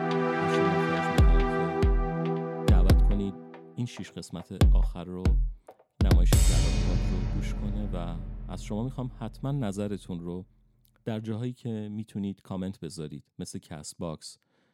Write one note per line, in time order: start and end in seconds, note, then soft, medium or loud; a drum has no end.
0.00 2.86 E3 medium
0.00 2.86 B3 medium
0.00 2.86 G4 medium
0.11 closed hi-hat medium
0.54 closed hi-hat medium
0.65 closed hi-hat soft
0.97 closed hi-hat medium
1.18 kick loud
1.40 closed hi-hat medium
1.83 kick medium
1.83 closed hi-hat medium
2.25 closed hi-hat medium
2.36 closed hi-hat soft
2.68 kick medium
2.68 closed hi-hat medium
2.90 kick loud
3.11 closed hi-hat medium
3.54 closed hi-hat medium
3.97 closed hi-hat medium
4.08 closed hi-hat soft
4.40 closed hi-hat medium
4.61 kick loud
4.83 closed hi-hat medium
5.25 kick medium
5.25 closed hi-hat medium
5.68 closed hi-hat medium
5.79 closed hi-hat soft
6.01 kick medium
6.11 kick medium
6.11 closed hi-hat medium
6.33 kick loud
6.33 crash medium
6.33 impact medium